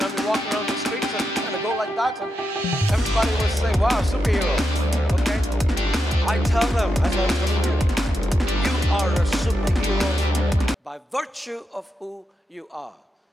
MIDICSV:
0, 0, Header, 1, 8, 480
1, 0, Start_track
1, 0, Tempo, 338983
1, 255, Time_signature, 4, 2, 24, 8
1, 15212, End_track
2, 0, Start_track
2, 0, Title_t, "Felt piano"
2, 0, Program_c, 0, 0
2, 255, Note_on_c, 0, 67, 77
2, 483, Note_off_c, 0, 67, 0
2, 495, Note_on_c, 0, 79, 70
2, 660, Note_off_c, 0, 79, 0
2, 734, Note_on_c, 0, 67, 70
2, 954, Note_off_c, 0, 67, 0
2, 975, Note_on_c, 0, 67, 93
2, 1140, Note_off_c, 0, 67, 0
2, 1215, Note_on_c, 0, 67, 78
2, 1443, Note_off_c, 0, 67, 0
2, 1455, Note_on_c, 0, 79, 72
2, 1620, Note_off_c, 0, 79, 0
2, 1695, Note_on_c, 0, 67, 71
2, 1914, Note_off_c, 0, 67, 0
2, 1935, Note_on_c, 0, 67, 98
2, 2100, Note_off_c, 0, 67, 0
2, 2175, Note_on_c, 0, 67, 82
2, 2403, Note_off_c, 0, 67, 0
2, 2415, Note_on_c, 0, 79, 77
2, 2580, Note_off_c, 0, 79, 0
2, 2655, Note_on_c, 0, 67, 81
2, 2883, Note_off_c, 0, 67, 0
2, 2895, Note_on_c, 0, 79, 78
2, 3060, Note_off_c, 0, 79, 0
2, 3135, Note_on_c, 0, 67, 82
2, 3354, Note_off_c, 0, 67, 0
2, 3375, Note_on_c, 0, 67, 87
2, 3594, Note_off_c, 0, 67, 0
2, 3615, Note_on_c, 0, 67, 85
2, 3834, Note_off_c, 0, 67, 0
2, 3855, Note_on_c, 0, 67, 89
2, 4076, Note_off_c, 0, 67, 0
2, 15212, End_track
3, 0, Start_track
3, 0, Title_t, "Analog synth pad"
3, 0, Program_c, 1, 89
3, 0, Note_on_c, 1, 62, 80
3, 0, Note_on_c, 1, 67, 75
3, 0, Note_on_c, 1, 79, 85
3, 2119, Note_off_c, 1, 62, 0
3, 2119, Note_off_c, 1, 67, 0
3, 2119, Note_off_c, 1, 79, 0
3, 4094, Note_on_c, 1, 55, 82
3, 4094, Note_on_c, 1, 62, 74
3, 4094, Note_on_c, 1, 74, 87
3, 7920, Note_off_c, 1, 74, 0
3, 7934, Note_on_c, 1, 65, 90
3, 11760, Note_off_c, 1, 65, 0
3, 11776, Note_on_c, 1, 74, 91
3, 15212, Note_off_c, 1, 55, 0
3, 15212, Note_off_c, 1, 62, 0
3, 15212, Note_off_c, 1, 74, 0
3, 15212, End_track
4, 0, Start_track
4, 0, Title_t, "Distorted electric guitar"
4, 0, Program_c, 2, 30
4, 490, Note_on_c, 2, 67, 90
4, 497, Note_on_c, 2, 62, 60
4, 502, Note_on_c, 2, 55, 72
4, 946, Note_off_c, 2, 55, 0
4, 946, Note_off_c, 2, 62, 0
4, 946, Note_off_c, 2, 67, 0
4, 969, Note_on_c, 2, 67, 75
4, 978, Note_on_c, 2, 62, 58
4, 984, Note_on_c, 2, 55, 68
4, 1092, Note_off_c, 2, 62, 0
4, 1092, Note_off_c, 2, 67, 0
4, 1093, Note_off_c, 2, 55, 0
4, 1452, Note_on_c, 2, 67, 96
4, 1456, Note_on_c, 2, 62, 72
4, 1463, Note_on_c, 2, 55, 69
4, 1906, Note_off_c, 2, 55, 0
4, 1906, Note_off_c, 2, 62, 0
4, 1906, Note_off_c, 2, 67, 0
4, 1932, Note_on_c, 2, 67, 85
4, 1937, Note_on_c, 2, 62, 60
4, 1944, Note_on_c, 2, 55, 67
4, 2053, Note_off_c, 2, 55, 0
4, 2053, Note_off_c, 2, 62, 0
4, 2053, Note_off_c, 2, 67, 0
4, 4328, Note_on_c, 2, 67, 104
4, 4337, Note_on_c, 2, 62, 74
4, 4342, Note_on_c, 2, 55, 74
4, 4786, Note_off_c, 2, 55, 0
4, 4786, Note_off_c, 2, 62, 0
4, 4786, Note_off_c, 2, 67, 0
4, 4810, Note_on_c, 2, 67, 86
4, 4818, Note_on_c, 2, 62, 70
4, 4825, Note_on_c, 2, 55, 64
4, 4932, Note_off_c, 2, 55, 0
4, 4932, Note_off_c, 2, 62, 0
4, 4932, Note_off_c, 2, 67, 0
4, 6251, Note_on_c, 2, 67, 95
4, 6256, Note_on_c, 2, 62, 75
4, 6263, Note_on_c, 2, 55, 82
4, 6706, Note_off_c, 2, 55, 0
4, 6706, Note_off_c, 2, 62, 0
4, 6706, Note_off_c, 2, 67, 0
4, 8171, Note_on_c, 2, 67, 90
4, 8177, Note_on_c, 2, 62, 82
4, 8183, Note_on_c, 2, 55, 75
4, 8626, Note_off_c, 2, 55, 0
4, 8626, Note_off_c, 2, 62, 0
4, 8626, Note_off_c, 2, 67, 0
4, 8651, Note_on_c, 2, 67, 87
4, 8657, Note_on_c, 2, 62, 70
4, 8664, Note_on_c, 2, 55, 68
4, 8773, Note_off_c, 2, 55, 0
4, 8773, Note_off_c, 2, 62, 0
4, 8773, Note_off_c, 2, 67, 0
4, 10090, Note_on_c, 2, 67, 102
4, 10097, Note_on_c, 2, 62, 73
4, 10104, Note_on_c, 2, 55, 76
4, 10546, Note_off_c, 2, 55, 0
4, 10546, Note_off_c, 2, 62, 0
4, 10546, Note_off_c, 2, 67, 0
4, 10571, Note_on_c, 2, 67, 78
4, 10578, Note_on_c, 2, 62, 59
4, 10587, Note_on_c, 2, 55, 67
4, 10693, Note_off_c, 2, 55, 0
4, 10693, Note_off_c, 2, 62, 0
4, 10693, Note_off_c, 2, 67, 0
4, 12012, Note_on_c, 2, 67, 100
4, 12017, Note_on_c, 2, 62, 67
4, 12024, Note_on_c, 2, 55, 82
4, 12466, Note_off_c, 2, 55, 0
4, 12466, Note_off_c, 2, 62, 0
4, 12466, Note_off_c, 2, 67, 0
4, 12492, Note_on_c, 2, 67, 84
4, 12497, Note_on_c, 2, 62, 60
4, 12503, Note_on_c, 2, 55, 64
4, 12613, Note_off_c, 2, 55, 0
4, 12613, Note_off_c, 2, 62, 0
4, 12613, Note_off_c, 2, 67, 0
4, 13932, Note_on_c, 2, 67, 102
4, 13939, Note_on_c, 2, 62, 75
4, 13942, Note_on_c, 2, 55, 75
4, 14386, Note_off_c, 2, 55, 0
4, 14386, Note_off_c, 2, 62, 0
4, 14386, Note_off_c, 2, 67, 0
4, 14412, Note_on_c, 2, 67, 87
4, 14416, Note_on_c, 2, 62, 63
4, 14424, Note_on_c, 2, 55, 69
4, 14533, Note_off_c, 2, 55, 0
4, 14533, Note_off_c, 2, 62, 0
4, 14533, Note_off_c, 2, 67, 0
4, 15212, End_track
5, 0, Start_track
5, 0, Title_t, "Wobble bass"
5, 0, Program_c, 3, 39
5, 4094, Note_on_c, 3, 31, 94
5, 4556, Note_off_c, 3, 31, 0
5, 4575, Note_on_c, 3, 38, 97
5, 5276, Note_off_c, 3, 38, 0
5, 5294, Note_on_c, 3, 31, 96
5, 6476, Note_off_c, 3, 31, 0
5, 6495, Note_on_c, 3, 38, 99
5, 7196, Note_off_c, 3, 38, 0
5, 7215, Note_on_c, 3, 34, 96
5, 7436, Note_off_c, 3, 34, 0
5, 7455, Note_on_c, 3, 34, 101
5, 7916, Note_off_c, 3, 34, 0
5, 7935, Note_on_c, 3, 31, 94
5, 8396, Note_off_c, 3, 31, 0
5, 8415, Note_on_c, 3, 38, 98
5, 9116, Note_off_c, 3, 38, 0
5, 9135, Note_on_c, 3, 31, 99
5, 10316, Note_off_c, 3, 31, 0
5, 10335, Note_on_c, 3, 38, 100
5, 11036, Note_off_c, 3, 38, 0
5, 11055, Note_on_c, 3, 31, 98
5, 11516, Note_off_c, 3, 31, 0
5, 11536, Note_on_c, 3, 29, 98
5, 11756, Note_off_c, 3, 29, 0
5, 11775, Note_on_c, 3, 31, 92
5, 12236, Note_off_c, 3, 31, 0
5, 12256, Note_on_c, 3, 38, 100
5, 12956, Note_off_c, 3, 38, 0
5, 12975, Note_on_c, 3, 31, 98
5, 14156, Note_off_c, 3, 31, 0
5, 14175, Note_on_c, 3, 38, 98
5, 14876, Note_off_c, 3, 38, 0
5, 14895, Note_on_c, 3, 34, 94
5, 15116, Note_off_c, 3, 34, 0
5, 15135, Note_on_c, 3, 34, 99
5, 15212, Note_off_c, 3, 34, 0
5, 15212, End_track
6, 0, Start_track
6, 0, Title_t, "Impact"
6, 0, Program_c, 4, 103
6, 4094, Note_on_c, 4, 60, 79
6, 6015, Note_off_c, 4, 60, 0
6, 15212, End_track
7, 0, Start_track
7, 0, Title_t, "Reverse cymbal"
7, 0, Program_c, 5, 119
7, 3134, Note_on_c, 5, 60, 80
7, 4095, Note_off_c, 5, 60, 0
7, 15212, End_track
8, 0, Start_track
8, 0, Title_t, "Drums"
8, 15, Note_on_c, 9, 38, 72
8, 15, Note_on_c, 9, 42, 66
8, 135, Note_off_c, 9, 42, 0
8, 135, Note_on_c, 9, 42, 37
8, 157, Note_off_c, 9, 38, 0
8, 255, Note_off_c, 9, 42, 0
8, 255, Note_on_c, 9, 38, 74
8, 255, Note_on_c, 9, 42, 93
8, 397, Note_off_c, 9, 38, 0
8, 397, Note_off_c, 9, 42, 0
8, 495, Note_on_c, 9, 38, 80
8, 495, Note_on_c, 9, 42, 65
8, 637, Note_off_c, 9, 38, 0
8, 637, Note_off_c, 9, 42, 0
8, 734, Note_on_c, 9, 38, 79
8, 734, Note_on_c, 9, 42, 89
8, 876, Note_off_c, 9, 38, 0
8, 876, Note_off_c, 9, 42, 0
8, 974, Note_on_c, 9, 38, 86
8, 974, Note_on_c, 9, 42, 66
8, 1116, Note_off_c, 9, 38, 0
8, 1116, Note_off_c, 9, 42, 0
8, 1215, Note_on_c, 9, 38, 83
8, 1215, Note_on_c, 9, 42, 89
8, 1356, Note_off_c, 9, 38, 0
8, 1356, Note_off_c, 9, 42, 0
8, 1455, Note_on_c, 9, 38, 85
8, 1455, Note_on_c, 9, 42, 63
8, 1596, Note_off_c, 9, 38, 0
8, 1596, Note_off_c, 9, 42, 0
8, 1695, Note_on_c, 9, 38, 94
8, 1695, Note_on_c, 9, 42, 92
8, 1836, Note_off_c, 9, 38, 0
8, 1836, Note_off_c, 9, 42, 0
8, 1935, Note_on_c, 9, 38, 87
8, 1935, Note_on_c, 9, 42, 65
8, 2076, Note_off_c, 9, 38, 0
8, 2076, Note_off_c, 9, 42, 0
8, 3735, Note_on_c, 9, 48, 53
8, 3854, Note_on_c, 9, 47, 78
8, 3876, Note_off_c, 9, 48, 0
8, 3975, Note_on_c, 9, 45, 82
8, 3996, Note_off_c, 9, 47, 0
8, 4094, Note_on_c, 9, 36, 125
8, 4095, Note_on_c, 9, 42, 99
8, 4095, Note_on_c, 9, 49, 103
8, 4116, Note_off_c, 9, 45, 0
8, 4215, Note_on_c, 9, 40, 58
8, 4236, Note_off_c, 9, 36, 0
8, 4237, Note_off_c, 9, 42, 0
8, 4237, Note_off_c, 9, 49, 0
8, 4335, Note_on_c, 9, 42, 72
8, 4356, Note_off_c, 9, 40, 0
8, 4477, Note_off_c, 9, 42, 0
8, 4575, Note_on_c, 9, 38, 121
8, 4575, Note_on_c, 9, 42, 99
8, 4717, Note_off_c, 9, 38, 0
8, 4717, Note_off_c, 9, 42, 0
8, 4814, Note_on_c, 9, 36, 63
8, 4815, Note_on_c, 9, 42, 74
8, 4956, Note_off_c, 9, 36, 0
8, 4957, Note_off_c, 9, 42, 0
8, 5055, Note_on_c, 9, 42, 98
8, 5197, Note_off_c, 9, 42, 0
8, 5294, Note_on_c, 9, 36, 109
8, 5295, Note_on_c, 9, 42, 68
8, 5436, Note_off_c, 9, 36, 0
8, 5437, Note_off_c, 9, 42, 0
8, 5535, Note_on_c, 9, 38, 124
8, 5535, Note_on_c, 9, 42, 101
8, 5654, Note_on_c, 9, 36, 104
8, 5655, Note_on_c, 9, 40, 57
8, 5677, Note_off_c, 9, 38, 0
8, 5677, Note_off_c, 9, 42, 0
8, 5775, Note_on_c, 9, 42, 71
8, 5796, Note_off_c, 9, 36, 0
8, 5797, Note_off_c, 9, 40, 0
8, 5917, Note_off_c, 9, 42, 0
8, 6014, Note_on_c, 9, 36, 127
8, 6015, Note_on_c, 9, 42, 95
8, 6135, Note_on_c, 9, 40, 58
8, 6156, Note_off_c, 9, 36, 0
8, 6157, Note_off_c, 9, 42, 0
8, 6255, Note_on_c, 9, 42, 70
8, 6277, Note_off_c, 9, 40, 0
8, 6397, Note_off_c, 9, 42, 0
8, 6494, Note_on_c, 9, 38, 127
8, 6494, Note_on_c, 9, 42, 95
8, 6636, Note_off_c, 9, 38, 0
8, 6636, Note_off_c, 9, 42, 0
8, 6735, Note_on_c, 9, 46, 79
8, 6877, Note_off_c, 9, 46, 0
8, 6975, Note_on_c, 9, 40, 35
8, 6975, Note_on_c, 9, 42, 97
8, 7117, Note_off_c, 9, 40, 0
8, 7117, Note_off_c, 9, 42, 0
8, 7215, Note_on_c, 9, 36, 107
8, 7215, Note_on_c, 9, 42, 66
8, 7335, Note_off_c, 9, 42, 0
8, 7335, Note_on_c, 9, 40, 35
8, 7335, Note_on_c, 9, 42, 36
8, 7356, Note_off_c, 9, 36, 0
8, 7455, Note_off_c, 9, 42, 0
8, 7455, Note_on_c, 9, 38, 127
8, 7455, Note_on_c, 9, 42, 98
8, 7477, Note_off_c, 9, 40, 0
8, 7575, Note_on_c, 9, 36, 63
8, 7576, Note_on_c, 9, 40, 58
8, 7597, Note_off_c, 9, 38, 0
8, 7597, Note_off_c, 9, 42, 0
8, 7696, Note_on_c, 9, 42, 67
8, 7716, Note_off_c, 9, 36, 0
8, 7717, Note_off_c, 9, 40, 0
8, 7815, Note_off_c, 9, 42, 0
8, 7815, Note_on_c, 9, 42, 37
8, 7935, Note_off_c, 9, 42, 0
8, 7935, Note_on_c, 9, 36, 127
8, 7935, Note_on_c, 9, 42, 91
8, 8056, Note_on_c, 9, 40, 57
8, 8076, Note_off_c, 9, 36, 0
8, 8077, Note_off_c, 9, 42, 0
8, 8175, Note_on_c, 9, 42, 67
8, 8197, Note_off_c, 9, 40, 0
8, 8317, Note_off_c, 9, 42, 0
8, 8415, Note_on_c, 9, 38, 127
8, 8415, Note_on_c, 9, 42, 91
8, 8557, Note_off_c, 9, 38, 0
8, 8557, Note_off_c, 9, 42, 0
8, 8655, Note_on_c, 9, 36, 68
8, 8656, Note_on_c, 9, 42, 68
8, 8796, Note_off_c, 9, 36, 0
8, 8797, Note_off_c, 9, 42, 0
8, 8895, Note_on_c, 9, 42, 91
8, 9037, Note_off_c, 9, 42, 0
8, 9135, Note_on_c, 9, 36, 112
8, 9135, Note_on_c, 9, 42, 65
8, 9276, Note_off_c, 9, 36, 0
8, 9277, Note_off_c, 9, 42, 0
8, 9375, Note_on_c, 9, 38, 127
8, 9375, Note_on_c, 9, 42, 94
8, 9495, Note_on_c, 9, 36, 108
8, 9495, Note_on_c, 9, 40, 57
8, 9517, Note_off_c, 9, 38, 0
8, 9517, Note_off_c, 9, 42, 0
8, 9615, Note_on_c, 9, 42, 66
8, 9636, Note_off_c, 9, 36, 0
8, 9636, Note_off_c, 9, 40, 0
8, 9757, Note_off_c, 9, 42, 0
8, 9855, Note_on_c, 9, 36, 127
8, 9855, Note_on_c, 9, 42, 89
8, 9975, Note_on_c, 9, 40, 54
8, 9996, Note_off_c, 9, 36, 0
8, 9997, Note_off_c, 9, 42, 0
8, 10094, Note_on_c, 9, 42, 64
8, 10116, Note_off_c, 9, 40, 0
8, 10236, Note_off_c, 9, 42, 0
8, 10334, Note_on_c, 9, 38, 121
8, 10334, Note_on_c, 9, 42, 89
8, 10476, Note_off_c, 9, 38, 0
8, 10476, Note_off_c, 9, 42, 0
8, 10575, Note_on_c, 9, 46, 86
8, 10716, Note_off_c, 9, 46, 0
8, 10815, Note_on_c, 9, 40, 32
8, 10815, Note_on_c, 9, 42, 87
8, 10956, Note_off_c, 9, 40, 0
8, 10956, Note_off_c, 9, 42, 0
8, 11055, Note_on_c, 9, 36, 112
8, 11055, Note_on_c, 9, 42, 64
8, 11175, Note_off_c, 9, 42, 0
8, 11175, Note_on_c, 9, 40, 33
8, 11175, Note_on_c, 9, 42, 35
8, 11196, Note_off_c, 9, 36, 0
8, 11294, Note_off_c, 9, 42, 0
8, 11294, Note_on_c, 9, 38, 127
8, 11294, Note_on_c, 9, 42, 90
8, 11316, Note_off_c, 9, 40, 0
8, 11415, Note_on_c, 9, 36, 62
8, 11415, Note_on_c, 9, 40, 53
8, 11436, Note_off_c, 9, 38, 0
8, 11436, Note_off_c, 9, 42, 0
8, 11535, Note_on_c, 9, 42, 62
8, 11556, Note_off_c, 9, 36, 0
8, 11556, Note_off_c, 9, 40, 0
8, 11655, Note_off_c, 9, 42, 0
8, 11655, Note_on_c, 9, 42, 35
8, 11775, Note_off_c, 9, 42, 0
8, 11775, Note_on_c, 9, 36, 124
8, 11775, Note_on_c, 9, 42, 91
8, 11895, Note_on_c, 9, 40, 52
8, 11916, Note_off_c, 9, 36, 0
8, 11916, Note_off_c, 9, 42, 0
8, 12015, Note_on_c, 9, 42, 63
8, 12036, Note_off_c, 9, 40, 0
8, 12156, Note_off_c, 9, 42, 0
8, 12255, Note_on_c, 9, 38, 121
8, 12255, Note_on_c, 9, 42, 88
8, 12396, Note_off_c, 9, 38, 0
8, 12396, Note_off_c, 9, 42, 0
8, 12495, Note_on_c, 9, 36, 65
8, 12495, Note_on_c, 9, 42, 69
8, 12636, Note_off_c, 9, 36, 0
8, 12636, Note_off_c, 9, 42, 0
8, 12735, Note_on_c, 9, 42, 89
8, 12876, Note_off_c, 9, 42, 0
8, 12975, Note_on_c, 9, 36, 110
8, 12975, Note_on_c, 9, 42, 62
8, 13117, Note_off_c, 9, 36, 0
8, 13117, Note_off_c, 9, 42, 0
8, 13215, Note_on_c, 9, 38, 126
8, 13215, Note_on_c, 9, 42, 91
8, 13335, Note_on_c, 9, 36, 109
8, 13335, Note_on_c, 9, 40, 53
8, 13357, Note_off_c, 9, 38, 0
8, 13357, Note_off_c, 9, 42, 0
8, 13455, Note_on_c, 9, 42, 64
8, 13476, Note_off_c, 9, 36, 0
8, 13477, Note_off_c, 9, 40, 0
8, 13597, Note_off_c, 9, 42, 0
8, 13695, Note_on_c, 9, 36, 124
8, 13695, Note_on_c, 9, 42, 92
8, 13815, Note_on_c, 9, 40, 53
8, 13836, Note_off_c, 9, 36, 0
8, 13837, Note_off_c, 9, 42, 0
8, 13935, Note_on_c, 9, 42, 68
8, 13957, Note_off_c, 9, 40, 0
8, 14076, Note_off_c, 9, 42, 0
8, 14175, Note_on_c, 9, 38, 115
8, 14175, Note_on_c, 9, 42, 93
8, 14316, Note_off_c, 9, 38, 0
8, 14316, Note_off_c, 9, 42, 0
8, 14415, Note_on_c, 9, 46, 85
8, 14556, Note_off_c, 9, 46, 0
8, 14655, Note_on_c, 9, 40, 32
8, 14655, Note_on_c, 9, 42, 90
8, 14796, Note_off_c, 9, 40, 0
8, 14796, Note_off_c, 9, 42, 0
8, 14895, Note_on_c, 9, 36, 103
8, 14895, Note_on_c, 9, 42, 65
8, 15015, Note_off_c, 9, 42, 0
8, 15015, Note_on_c, 9, 40, 31
8, 15015, Note_on_c, 9, 42, 35
8, 15037, Note_off_c, 9, 36, 0
8, 15135, Note_off_c, 9, 42, 0
8, 15135, Note_on_c, 9, 38, 122
8, 15135, Note_on_c, 9, 42, 96
8, 15157, Note_off_c, 9, 40, 0
8, 15212, Note_off_c, 9, 38, 0
8, 15212, Note_off_c, 9, 42, 0
8, 15212, End_track
0, 0, End_of_file